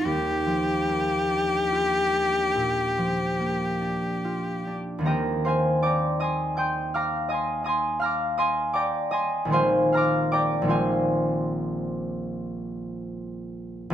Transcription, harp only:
X:1
M:12/8
L:1/8
Q:3/8=52
K:Eb
V:1 name="Harp"
[E,,EF] F, B, D F D B,, F, B, D F D | [Begb] [cfac'] [dgbd'] [eac'e'] [gc'e'g'] [fbd'f'] [eac'e'] [eac'e'] [fbd'f'] [eac'e'] [dgbd'] [eac'e'] | [cfac'] [fbd'f'] [dgbd'] [cfac']8- [cfac'] |]
V:2 name="Harp" clef=bass
z12 | [E,,E,B,CG]12 | [B,,,E,A,CF]3 [B,,,E,A,CF]8- [B,,,E,A,CF] |]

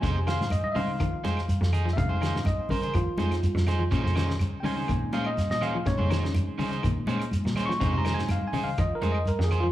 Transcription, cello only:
X:1
M:4/4
L:1/16
Q:1/4=123
K:Bbm
V:1 name="Cello" clef=bass
F,, C, z A,,2 z3 F,2 F,,3 F,, z F,, | F,, C, z A,,2 z3 F,2 F,,3 F,, z F,, | B,, F,, z D,2 z3 B,,2 B,,3 B,, z B,, | B,, F,, z D,2 z3 B,,2 B,,3 B,, z B,, |
F,, C, z A,,2 z3 F,2 F,,3 F,, z F,, |]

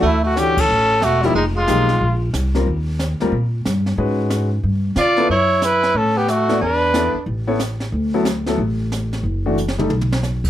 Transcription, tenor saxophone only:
X:1
M:4/4
L:1/8
Q:"Swing" 1/4=182
K:D
V:1 name="Tenor saxophone"
A, A, C C3 A, G, | _A, A,4 z3 | z8 | z6 =F2 |
E2 E2 C B, A,2 | D4 z4 | z8 | z8 |]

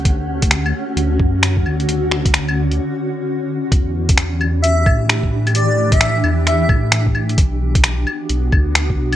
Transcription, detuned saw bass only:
X:1
M:4/4
L:1/8
Q:"Swing 16ths" 1/4=131
K:Edor
V:1 name="Detuned saw bass" clef=bass
D,,3 z D,, F,,2 D,, | D,,4 z4 | E,,4- E,, A,,3- | A,,3 E,,2 A,,3 |
B,,,3 z B,,, D,,2 B,,, |]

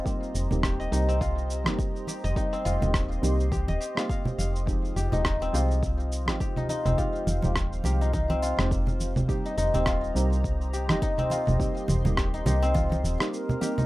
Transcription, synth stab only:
X:1
M:4/4
L:1/16
Q:"Swing 16ths" 1/4=104
K:Cphr
V:1 name="Synth stab"
[G,B,CEG]3 [G,B,CEG]3 [G,B,CEG]2 z3 [G,B,CEG]4- [G,B,CEG] | [G,B,CEG]3 [G,B,CEG]3 [G,B,CEG]2 z3 [G,B,CEG]4- [G,B,CEG] | [F,A,CEG]3 [F,A,CEG]3 [F,A,CEG]2 z3 [F,A,CEG]4- [F,A,CEG] | [F,A,CEG]3 [F,A,CEG]3 [F,A,CEG]2 z3 [F,A,CEG]4- [F,A,CEG] |
[G,B,CEG]3 [G,B,CEG]3 [G,B,CEG]2 z3 [G,B,CEG]4- [G,B,CEG] | [G,B,CEG]3 [G,B,CEG]3 [G,B,CEG]2 z3 [G,B,CEG]3 [G,B,CEG]2 |]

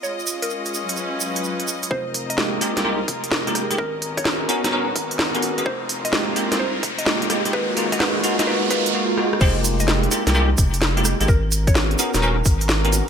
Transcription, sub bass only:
X:1
M:4/4
L:1/16
Q:"Swing 16ths" 1/4=128
K:Fm
V:1 name="Sub bass" clef=bass
z16 | F,,,6 z C,,3 F,,,6 | A,,,6 z E,,,3 A,,,6 | F,,,6 z C,,3 F,,,6 |
A,,,6 z E,,,3 A,,,2 z4 | F,,,6 z C,,3 F,,,4- F,,, A,,, | A,,,6 z E,,,3 A,,,4- A,,, z |]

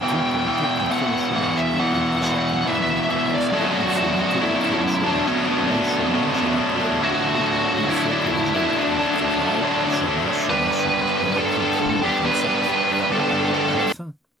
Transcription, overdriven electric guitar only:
X:1
M:4/4
L:1/16
Q:1/4=69
K:Bm
V:1 name="Overdriven electric guitar" clef=bass
[E,,B,,E,]2 [E,,B,,E,]2 [E,,B,,E,]2 [E,,B,,E,]2 [E,,B,,E,]2 [E,,B,,E,]2 [E,,B,,E,]2 [E,,B,,E,]2 | [B,,,F,,B,,F,A,D]4 [B,,,F,,B,,F,A,D] [B,,F,A,D]2 [B,,F,A,D] [B,,F,A,D] [B,,F,A,D] [B,,F,A,D]2 [B,,,F,,B,,F,A,D] [B,,F,A,D] [B,,F,A,D] [B,,F,A,D] | [D,,A,,D,F,A,D]4 [D,,A,,D,F,A,D] [D,F,A,D]2 [D,F,A,D] [D,F,A,D] [D,F,A,D] [D,F,A,D]2 [D,,A,,D,F,A,D] [D,F,A,D] [D,F,A,D] [D,F,A,D] | [G,,D,G,B,DG]4 [G,,D,G,B,DG] [G,B,DG]2 [G,B,DG] [G,B,DG] [G,B,DG] [G,B,DG]2 [G,,D,G,B,DG] [G,B,DG] [G,B,DG] [G,B,DG] |]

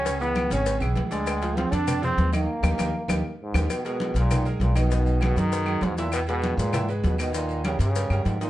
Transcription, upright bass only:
X:1
M:4/4
L:1/8
Q:1/4=198
K:G#m
V:1 name="Upright bass" clef=bass
C,,3 G,,,2 B,,, =D,,2- | =D,,3 ^E,,3 ^D,,2 | z D,, D,, z D,, z2 D,, | z3 B,,,3 B,,,2- |
B,,,3 F,,3 E,,2- | E,,3 G,,3 D,,2- | D,,3 =G,,2 G,, ^G,,2 |]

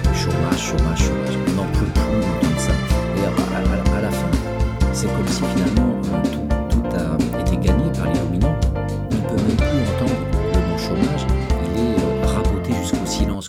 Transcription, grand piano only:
X:1
M:4/4
L:1/16
Q:"Swing" 1/4=126
K:F
V:1 name="Grand piano"
[EFGA] z [EFGc]2 z [EFGc]2 z [C_EGB] z [CEGB]2 z [EFGA]2 z | [DEAc] z [DEAc]2 z [DEAd]2 z [DEAc] z [DEAc]2 z [DEAd]2 z | [CFAc] z [CFAd]2 z [CFAc]2 z [DFBc] z [DFBd]2 z [DFBd]2 z | [DFBc]2 z [DFBd]2 z [DFBd]2 z [DFBc]2 z2 [DFBd]2 z |
[DFBd]2 z [DFBd]2 z [DFBd]2 z [DFBd]2 z2 [DFBc]2 z | [CEFA]2 z2 [CEFA] z [CEFA]2 z2 [CEFc]2 z [CEFA]2 z | [CDFA]2 z2 [CDFc] z [CDFc]2 z2 [C_EFA]2 z [CEFA]2 z |]
V:2 name="Grand piano" clef=bass
z8 C,4 z4 | B,,6 z8 z2 | C,6 z2 C,6 z2 | C,6 z8 z2 |
C,6 z8 z2 | z16 | D,6 a2 a2 g2 f2 _e2 |]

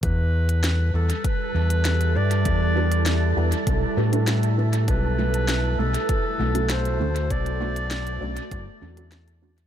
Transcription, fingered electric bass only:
X:1
M:4/4
L:1/8
Q:1/4=99
K:Em
V:1 name="Fingered electric bass" clef=bass
E,,3 E,, z E,,2 G,, | E,,3 E,, B,,, A,,3 | B,,,3 B,,, z B,,,2 D,, | B,,,3 B,,, F,,, E,,3 |]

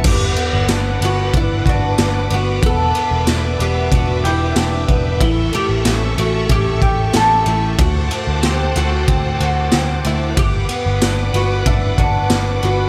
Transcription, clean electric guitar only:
X:1
M:4/4
L:1/8
Q:1/4=93
K:Glyd
V:1 name="Clean electric guitar"
z B, D B, D F D B, | B, B, D B, D G D B, | E, A, C A, C G C A, | z A, =C A, C F C A, |
z B, D B, D F D B, |]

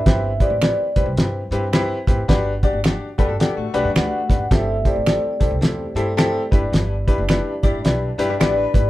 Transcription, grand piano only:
X:1
M:4/4
L:1/8
Q:"Swing" 1/4=108
K:G
V:1 name="Grand piano"
[CEGB] [CEGB] [CEGB] [CEGB] [CEGB] [CEGB] [CEGB] [CEGB] | [DFGB] [DFGd] [DFGd] [DFGA] [DFGA] [DFGB] [DFGB] [DFGB] | [CEGA] [CEGA] [CEGA] [CEGA] [CEGA] [CEGA] [CEGA] [DEGB]- | [DEGB] [DEGB] [DEGB] [DEGd] [DEGB] [DEGB] [DEGB] [DEGB] |]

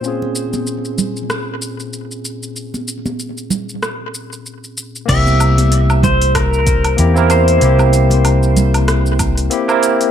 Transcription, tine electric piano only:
X:1
M:4/4
L:1/16
Q:"Swing 16ths" 1/4=95
K:Cphr
V:1 name="Tine electric piano"
[B,,CDFA]16- | [B,,CDFA]16 | [B,C=EG]8- [B,CEG]2 z2 [B,CEG] [B,CEB]3 | [B,C=EG]8- [B,CEG]2 z2 [B,CEG] [B,CEB]3 |]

